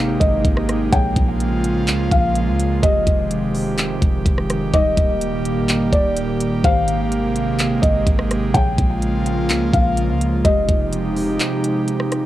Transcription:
0.00 0.17 G#1 loud
0.00 0.91 C3 medium
0.00 4.70 G#3 medium
0.00 2.79 A#3 medium
0.00 0.89 D#4 medium
0.00 0.89 G4 medium
0.00 0.91 G4 medium
0.00 0.91 C5 medium
0.00 0.17 F5 loud
0.00 downlifter medium
0.20 0.44 G#1 loud
0.20 0.43 D#5 medium
0.20 kick loud
0.20 closed hi-hat medium
0.45 0.91 G#1 loud
0.45 kick loud
0.45 closed hi-hat medium
0.57 cross-stick loud
0.69 cross-stick medium
0.69 closed hi-hat medium
0.93 1.16 A#1 loud
0.93 2.81 C#3 medium
0.93 4.70 F3 medium
0.93 2.81 F4 medium
0.93 2.81 G#4 medium
0.93 2.81 C#5 medium
0.93 2.08 G5 loud
0.93 kick loud
0.93 closed hi-hat medium
1.16 1.90 A#1 loud
1.16 kick loud
1.16 closed hi-hat medium
1.40 closed hi-hat medium
1.64 closed hi-hat medium
1.88 2.11 C#2 loud
1.88 clap loud
1.88 closed hi-hat medium
2.12 2.49 A#1 loud
2.12 2.34 F5 medium
2.12 kick loud
2.12 closed hi-hat medium
2.36 closed hi-hat medium
2.47 2.81 C#2 loud
2.60 closed hi-hat medium
2.83 3.06 F1 loud
2.83 4.72 C3 medium
2.83 8.50 D#3 medium
2.83 4.72 G#3 medium
2.83 8.51 G4 loud
2.83 4.72 G4 medium
2.83 4.22 D#5 loud
2.83 4.72 D#5 medium
2.83 kick loud
2.83 closed hi-hat medium
3.07 3.98 F1 loud
3.07 kick loud
3.07 closed hi-hat medium
3.31 closed hi-hat medium
3.55 open hi-hat medium
3.78 clap loud
3.78 closed hi-hat medium
4.02 4.25 F1 loud
4.02 kick loud
4.02 closed hi-hat medium
4.26 4.72 F1 loud
4.26 kick loud
4.26 closed hi-hat medium
4.38 cross-stick medium
4.50 cross-stick loud
4.50 closed hi-hat medium
4.73 4.96 D#1 loud
4.73 6.62 A#2 medium
4.73 6.62 G3 medium
4.73 6.62 A#3 medium
4.73 6.62 D#4 medium
4.73 5.89 D#5 loud
4.73 6.62 D6 medium
4.73 kick loud
4.73 closed hi-hat medium
4.97 5.58 D#1 loud
4.97 kick loud
4.97 closed hi-hat medium
5.21 closed hi-hat medium
5.45 closed hi-hat medium
5.57 5.91 G1 loud
5.69 clap loud
5.69 closed hi-hat medium
5.92 6.61 D#1 loud
5.92 6.15 D5 medium
5.92 kick loud
5.92 closed hi-hat medium
6.17 closed hi-hat medium
6.40 closed hi-hat medium
6.64 7.79 G#1 loud
6.64 8.53 C3 medium
6.64 10.41 G#3 medium
6.64 8.53 A#3 medium
6.64 10.41 A#3 medium
6.64 8.53 G4 medium
6.64 8.53 C5 medium
6.64 7.79 F5 loud
6.64 kick loud
6.64 closed hi-hat medium
6.88 closed hi-hat medium
7.12 closed hi-hat medium
7.36 closed hi-hat medium
7.59 clap loud
7.59 closed hi-hat medium
7.82 8.06 G#1 loud
7.82 8.05 D#5 medium
7.82 kick loud
7.82 closed hi-hat medium
8.07 8.53 G#1 loud
8.07 kick medium
8.07 closed hi-hat medium
8.19 cross-stick loud
8.31 cross-stick loud
8.31 closed hi-hat medium
8.54 8.77 A#1 loud
8.54 10.43 C#3 medium
8.54 12.26 F3 medium
8.54 10.43 A#3 medium
8.54 10.43 F4 medium
8.54 10.43 G#4 medium
8.54 10.43 C#5 medium
8.54 9.69 G5 loud
8.54 kick loud
8.54 closed hi-hat medium
8.78 9.51 A#1 loud
8.78 kick loud
8.78 closed hi-hat medium
9.02 closed hi-hat medium
9.26 closed hi-hat medium
9.50 9.72 C#2 loud
9.50 clap loud
9.50 closed hi-hat medium
9.73 10.11 A#1 loud
9.73 9.96 F5 medium
9.73 kick loud
9.73 closed hi-hat medium
9.97 closed hi-hat medium
10.09 10.43 C#2 loud
10.21 closed hi-hat medium
10.45 10.68 F1 loud
10.45 12.26 C3 medium
10.45 12.26 G#3 medium
10.45 12.26 D#4 medium
10.45 12.26 G4 medium
10.45 11.84 D#5 loud
10.45 12.26 D#5 medium
10.45 kick loud
10.45 closed hi-hat medium
10.69 11.37 F1 loud
10.69 kick loud
10.69 closed hi-hat medium
10.93 closed hi-hat medium
11.17 open hi-hat medium
11.40 clap loud
11.40 closed hi-hat medium
11.64 closed hi-hat medium
11.88 closed hi-hat medium
12.00 cross-stick loud
12.12 cross-stick medium
12.12 closed hi-hat medium

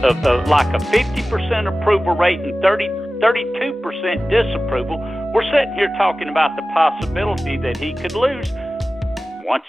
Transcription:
0.00 1.28 C#3 medium
0.00 0.23 G#3 medium
0.00 1.27 G#3 medium
0.00 0.23 C#4 medium
0.00 1.28 D#4 medium
0.00 0.24 F#4 medium
0.00 1.28 F#4 medium
0.00 0.25 B4 medium
0.00 0.32 D#5 medium
0.00 0.60 F#5 loud
0.10 0.22 E3 medium
0.10 maracas soft
0.23 0.43 E2 medium
0.23 1.07 G#3 medium
0.23 1.07 C#4 medium
0.23 1.08 F#4 medium
0.23 1.08 B4 medium
0.23 0.32 D5 medium
0.23 kick medium
0.23 closed hi-hat medium
0.32 1.12 D#5 loud
0.45 0.58 F#2 medium
0.45 snare soft
0.45 maracas soft
0.59 0.79 E2 medium
0.59 1.27 G#5 loud
0.59 finger snap medium
0.59 closed hi-hat medium
0.59 maracas medium
0.79 snare medium
0.79 maracas soft
0.94 1.28 B1 medium
0.94 snare medium
0.94 closed hi-hat medium
0.94 maracas soft
1.16 snare medium
1.16 maracas soft
1.25 4.11 G#3 soft
1.25 4.11 C#4 soft
1.25 1.32 F5 medium
1.31 4.13 E2 medium
1.31 4.12 F#4 soft
1.31 4.13 B4 soft
1.31 4.14 C#5 medium
1.31 1.65 F#5 loud
1.65 2.04 E5 medium
2.02 2.40 D#5 medium
2.38 2.74 C#5 medium
2.75 3.12 C#5 medium
3.11 3.83 B4 medium
3.82 4.90 C#5 medium
4.14 6.98 A1 medium
4.14 6.96 G#3 medium
4.14 4.23 C4 soft
4.14 6.98 F#4 soft
4.18 7.00 C#4 soft
4.18 6.99 B4 soft
4.18 7.00 E5 medium
4.89 5.59 E5 loud
5.60 6.34 F#5 loud
6.32 7.05 G#5 loud
7.00 9.45 E1 medium
7.00 9.45 G#3 medium
7.00 9.45 C#4 soft
7.00 9.45 F#4 soft
7.00 7.40 F#5 loud
7.00 kick loud
7.00 closed hi-hat medium
7.05 9.45 B4 soft
7.05 7.12 D#5 soft
7.12 9.45 E4 medium
7.38 7.76 E5 medium
7.38 closed hi-hat medium
7.74 8.12 D#5 medium
7.74 cross-stick medium
7.74 closed hi-hat medium
7.97 cross-stick soft
8.10 8.48 C#5 medium
8.10 closed hi-hat medium
8.43 9.18 E5 medium
8.43 kick medium
8.43 closed hi-hat medium
8.80 kick medium
8.80 closed hi-hat medium
9.02 kick medium
9.17 9.45 F#5 medium
9.17 cross-stick medium
9.17 closed hi-hat medium

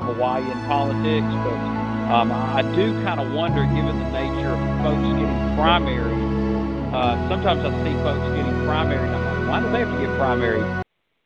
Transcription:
0.01 3.45 A1 medium
0.01 1.71 A2 medium
0.01 3.45 A2 medium
0.01 3.44 B3 medium
0.01 3.45 B3 medium
0.01 3.44 C#4 medium
0.01 3.45 E4 medium
0.01 3.51 B4 medium
0.01 1.28 A5 loud
0.01 1.28 C#6 loud
0.01 3.23 C#6 medium
0.24 0.59 E3 soft
0.46 0.81 B3 medium
0.67 1.02 E4 medium
0.88 1.23 B4 medium
1.12 1.46 E4 medium
1.30 1.67 B3 medium
1.30 1.75 G#5 medium
1.30 1.73 B5 loud
1.54 1.89 E3 medium
1.74 3.45 A2 medium
1.74 3.48 E5 loud
1.74 3.45 A5 loud
1.98 2.32 B3 medium
2.20 2.54 E3 medium
2.42 2.76 E4 medium
2.63 2.97 B4 medium
2.84 3.18 E4 medium
3.05 3.40 B3 medium
3.27 3.49 E3 medium
3.47 5.19 C#2 medium
3.47 6.99 C#2 medium
3.47 4.76 C#3 loud
3.47 6.99 E3 medium
3.47 6.99 C#4 medium
3.47 6.86 C#4 medium
3.47 6.99 E4 medium
3.47 6.86 E4 medium
3.47 6.70 E4 medium
3.47 6.75 C#5 medium
3.47 4.78 E5 loud
3.47 4.75 G#5 loud
3.47 6.70 C#6 medium
3.71 4.06 G#2 medium
3.94 4.28 G#3 medium
4.16 4.50 E4 medium
4.37 4.71 C#5 medium
4.58 4.93 E4 medium
4.79 5.15 G#3 medium
4.79 5.23 D#5 medium
4.79 5.20 F#5 loud
5.03 5.37 G#2 medium
5.22 6.99 C#2 medium
5.22 5.66 C#5 loud
5.22 5.63 E5 loud
5.46 5.81 G#3 medium
5.66 6.02 G#2 medium
5.66 7.03 A4 loud
5.66 6.09 C#5 loud
5.89 6.25 E4 medium
6.11 6.48 C#5 medium
6.34 6.71 E4 medium
6.57 6.94 E3 medium
6.81 7.04 G#2 medium
7.02 10.52 E1 medium
7.02 10.52 E2 medium
7.02 8.76 E2 medium
7.02 10.82 F#3 medium
7.02 8.75 B3 medium
7.02 10.82 B3 medium
7.02 8.75 F#4 medium
7.02 10.82 F#4 medium
7.02 10.82 B4 medium
7.02 8.32 E5 loud
7.02 8.32 G#5 loud
7.06 10.82 F#6 medium
7.26 7.61 B2 medium
7.49 7.84 F#3 medium
7.71 8.06 F#4 medium
7.94 8.28 B4 medium
8.16 8.50 F#4 medium
8.35 8.72 F#3 medium
8.35 8.79 D#5 medium
8.35 8.77 F#5 loud
8.60 8.94 B2 medium
8.79 10.52 E2 medium
8.79 10.53 B3 medium
8.79 10.53 F#4 medium
8.79 9.65 B4 loud
8.79 9.63 E5 loud
9.03 9.37 F#3 medium
9.25 9.59 B2 medium
9.47 9.81 F#4 medium
9.65 10.53 B4 loud
9.65 10.03 B4 medium
9.65 10.51 D#5 loud
9.91 10.26 F#4 medium
10.13 10.47 F#3 medium
10.34 10.56 B2 medium
10.54 10.82 F#1 medium
10.54 10.82 F#2 medium
10.54 10.82 B3 medium
10.54 10.82 F#4 loud
10.54 10.82 F#4 medium
10.54 10.82 C#5 loud

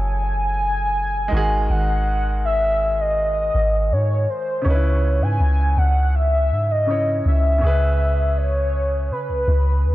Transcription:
0.00 1.28 F#1 loud
0.00 1.26 F#3 medium
0.00 1.28 E4 medium
0.00 1.29 G#4 medium
0.00 1.31 A4 medium
0.00 1.72 G#5 loud
1.28 4.24 D#3 medium
1.28 4.23 G#3 medium
1.32 1.68 G#1 loud
1.32 4.25 F#4 medium
1.37 4.27 G#4 medium
1.70 3.51 G#1 loud
1.70 2.44 F#5 loud
2.45 3.02 E5 loud
3.01 3.94 D#5 loud
3.54 3.93 G#1 loud
3.91 4.27 G#2 loud
3.91 4.31 C#5 medium
4.30 4.68 C5 medium
4.62 6.82 C#3 medium
4.62 6.83 C#4 medium
4.66 5.23 C#2 loud
4.66 4.73 D#4 medium
4.66 5.24 C#5 loud
4.70 6.87 E4 medium
4.70 6.86 B4 medium
5.21 5.39 G#2 loud
5.21 5.79 G#5 loud
5.40 5.76 C#2 loud
5.77 6.53 C#2 loud
5.77 6.17 F#5 loud
6.15 6.73 E5 loud
6.51 7.21 G#2 loud
6.71 7.26 D#5 loud
6.86 7.57 C#3 medium
6.86 7.60 C#4 soft
6.86 7.62 E4 soft
6.90 7.63 C#5 medium
7.26 7.61 C#2 loud
7.26 8.39 E5 loud
7.58 9.94 C#3 medium
7.58 9.94 C#4 medium
7.63 9.12 C#2 loud
7.63 9.94 G#4 medium
7.63 9.94 B4 medium
8.38 9.11 C#5 loud
9.11 9.31 C#3 medium
9.11 9.94 B4 loud
9.29 9.47 C#2 loud
9.48 9.86 C#2 loud
9.85 9.94 D#2 loud

